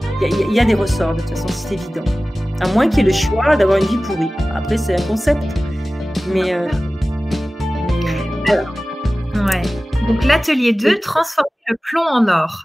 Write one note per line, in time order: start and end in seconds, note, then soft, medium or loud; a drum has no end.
0.00 0.47 G1 medium
0.00 0.85 A#3 medium
0.00 0.85 D4 soft
0.00 0.85 G4 medium
0.00 0.57 C5 loud
0.00 muted clean electric guitar stroke soft
0.00 closed hi-hat medium
0.31 0.47 G2 medium
0.31 0.47 G3 medium
0.31 0.48 A#3 medium
0.31 0.47 D4 medium
0.31 snare loud
0.31 closed hi-hat medium
0.31 tambourine loud
0.48 muted clean electric guitar stroke soft
0.60 0.83 G1 medium
0.60 1.40 B4 medium
0.60 muted clean electric guitar stroke soft
0.60 kick medium
0.60 closed hi-hat medium
0.78 0.91 G3 soft
0.78 0.90 A#3 soft
0.78 0.90 D4 medium
0.89 1.80 G#1 medium
0.89 1.06 G#2 medium
0.89 1.06 F3 medium
0.89 3.18 B3 medium
0.89 1.06 B3 medium
0.89 3.19 D4 medium
0.89 1.06 D4 medium
0.89 3.19 F4 medium
0.89 kick loud
0.89 closed hi-hat medium
1.07 muted clean electric guitar stroke soft
1.19 muted clean electric guitar stroke soft
1.19 closed hi-hat medium
1.35 1.47 F3 medium
1.35 1.48 B3 medium
1.35 1.48 D4 medium
1.40 1.74 A4 medium
1.48 muted clean electric guitar stroke soft
1.48 snare loud
1.48 closed hi-hat medium
1.48 tambourine loud
1.65 1.81 F3 soft
1.65 1.81 B3 soft
1.65 1.80 D4 medium
1.77 closed hi-hat medium
1.93 muted clean electric guitar stroke soft
2.06 2.29 G#1 medium
2.06 2.22 G#2 medium
2.06 2.22 F3 medium
2.06 2.22 B3 medium
2.06 2.22 D4 loud
2.06 kick medium
2.06 closed hi-hat medium
2.23 muted clean electric guitar stroke soft
2.35 2.80 G#1 medium
2.35 muted clean electric guitar stroke soft
2.35 closed hi-hat medium
2.64 2.80 G#2 medium
2.64 2.80 F3 medium
2.64 2.81 B3 medium
2.64 2.80 D4 medium
2.64 snare medium
2.64 closed hi-hat medium
2.64 tambourine loud
2.81 muted clean electric guitar stroke soft
2.94 3.16 G#1 medium
2.94 3.21 G4 medium
2.94 muted clean electric guitar stroke soft
2.94 kick medium
2.94 closed hi-hat medium
3.09 3.22 F3 soft
3.09 3.23 B3 soft
3.09 3.22 D4 medium
3.22 4.14 D2 medium
3.22 3.38 D3 medium
3.22 3.39 F3 medium
3.22 7.85 A3 medium
3.22 3.38 A3 medium
3.22 7.85 D4 medium
3.22 3.38 D4 medium
3.22 7.86 F4 medium
3.22 3.52 A4 medium
3.22 kick loud
3.22 closed hi-hat medium
3.39 muted clean electric guitar stroke soft
3.51 3.80 C5 medium
3.51 muted clean electric guitar stroke soft
3.51 closed hi-hat soft
3.68 3.80 F3 soft
3.68 3.81 A3 medium
3.68 3.81 D4 medium
3.68 snare soft
3.80 4.09 D5 medium
3.80 muted clean electric guitar stroke soft
3.80 snare loud
3.80 closed hi-hat medium
3.80 tambourine loud
3.97 4.14 F3 soft
3.97 4.13 A3 soft
3.97 4.13 D4 medium
4.09 4.38 G5 medium
4.09 closed hi-hat medium
4.26 muted clean electric guitar stroke soft
4.38 4.62 D2 medium
4.38 4.55 D3 medium
4.38 4.55 F3 medium
4.38 4.55 A3 medium
4.38 4.54 D4 medium
4.38 7.26 F5 medium
4.38 kick medium
4.38 closed hi-hat medium
4.55 muted clean electric guitar stroke soft
4.68 5.13 D2 medium
4.68 muted clean electric guitar stroke soft
4.68 closed hi-hat medium
4.97 5.14 D3 medium
4.97 5.13 F3 medium
4.97 5.13 A3 medium
4.97 5.12 D4 medium
4.97 snare loud
4.97 closed hi-hat medium
4.97 tambourine loud
5.13 muted clean electric guitar stroke soft
5.27 5.49 D2 medium
5.27 muted clean electric guitar stroke soft
5.27 kick medium
5.27 closed hi-hat medium
5.42 5.55 F3 soft
5.42 5.55 A3 soft
5.42 5.55 D4 medium
5.56 6.46 D2 medium
5.56 5.72 D3 medium
5.56 5.72 F3 medium
5.56 5.71 A3 medium
5.56 5.71 D4 medium
5.56 kick loud
5.56 closed hi-hat medium
5.72 muted clean electric guitar stroke soft
5.85 muted clean electric guitar stroke soft
5.85 closed hi-hat medium
6.00 6.12 F3 medium
6.00 6.13 A3 medium
6.00 6.13 D4 medium
6.13 muted clean electric guitar stroke soft
6.13 snare loud
6.13 closed hi-hat medium
6.13 tambourine loud
6.30 6.47 F3 soft
6.30 6.47 A3 soft
6.30 6.46 D4 soft
6.44 closed hi-hat medium
6.60 muted clean electric guitar stroke soft
6.72 6.95 D2 medium
6.72 6.88 D3 medium
6.72 6.88 F3 medium
6.72 6.87 A3 medium
6.72 6.87 D4 medium
6.72 kick medium
6.72 closed hi-hat medium
6.88 muted clean electric guitar stroke soft
7.01 7.47 D2 medium
7.01 muted clean electric guitar stroke soft
7.01 kick medium
7.01 closed hi-hat medium
7.31 7.47 D3 medium
7.31 7.47 F3 medium
7.31 7.47 A3 medium
7.31 7.46 D4 medium
7.31 snare loud
7.31 closed hi-hat medium
7.31 tambourine loud
7.47 muted clean electric guitar stroke soft
7.60 7.82 D2 medium
7.60 7.87 A4 medium
7.60 muted clean electric guitar stroke soft
7.60 closed hi-hat medium
7.75 7.88 F3 soft
7.75 7.89 A3 soft
7.75 7.88 D4 medium
7.88 8.80 A#1 medium
7.88 8.04 A#2 medium
7.88 8.04 F3 medium
7.88 8.04 G#3 medium
7.88 10.46 C4 medium
7.88 10.46 D4 medium
7.88 8.03 D4 medium
7.88 10.46 G#4 medium
7.88 8.19 C5 medium
7.88 kick loud
7.88 closed hi-hat medium
8.05 muted clean electric guitar stroke soft
8.18 8.46 D5 medium
8.18 muted clean electric guitar stroke soft
8.18 closed hi-hat medium
8.32 8.44 F3 soft
8.32 8.44 G#3 medium
8.32 8.45 D4 medium
8.45 8.56 F5 loud
8.45 muted clean electric guitar stroke soft
8.45 snare loud
8.45 closed hi-hat medium
8.45 tambourine loud
8.62 8.80 F3 soft
8.62 8.79 G#3 soft
8.62 8.79 D4 medium
8.76 9.04 D5 medium
8.76 closed hi-hat medium
8.92 muted clean electric guitar stroke soft
9.04 9.28 A#1 medium
9.04 9.21 A#2 medium
9.04 9.20 F3 medium
9.04 9.20 G#3 medium
9.04 9.19 D4 medium
9.04 kick medium
9.04 closed hi-hat medium
9.20 muted clean electric guitar stroke soft
9.33 9.79 A#1 medium
9.33 muted clean electric guitar stroke soft
9.33 closed hi-hat medium
9.62 9.79 A#2 medium
9.62 9.79 F3 medium
9.62 9.79 G#3 medium
9.62 9.78 D4 medium
9.62 snare loud
9.62 closed hi-hat medium
9.62 tambourine loud
9.79 muted clean electric guitar stroke soft
9.92 10.16 A#1 medium
9.92 10.21 A#4 medium
9.92 muted clean electric guitar stroke soft
9.92 kick medium
9.92 closed hi-hat medium
10.08 10.21 F3 soft
10.08 10.21 G#3 soft
10.08 10.21 D4 soft
10.21 10.46 A#1 medium
10.21 10.37 A#2 medium
10.21 10.38 F3 medium
10.21 10.37 G#3 medium
10.21 10.37 D4 medium
10.21 10.46 D5 medium
10.21 kick loud
10.21 closed hi-hat medium
10.38 muted clean electric guitar stroke soft